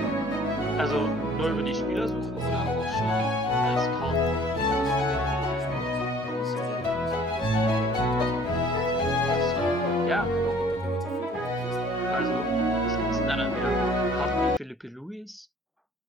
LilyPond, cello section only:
\new Staff \with { instrumentName = "Cello section" } { \time 2/4 \key e \major \tempo 4 = 108 cis'8 dis'16 e'16 fis'8 dis'16 cis'16 | b4 r4 | e,4 a,4 | b,4 e,4 |
cis4 cis4 | b,4 b,4 | e,4 a,4 | b,4 e,4 |
\key b \major e,4 f,4 | fis,4 fis,8 cis'8 | gis'8 fis'4 dis'16 b16 | cis'16 dis'16 e'16 fis'16 e'16 dis'16 cis'8 |
gis'8 fis'4 e'16 cis'16 | }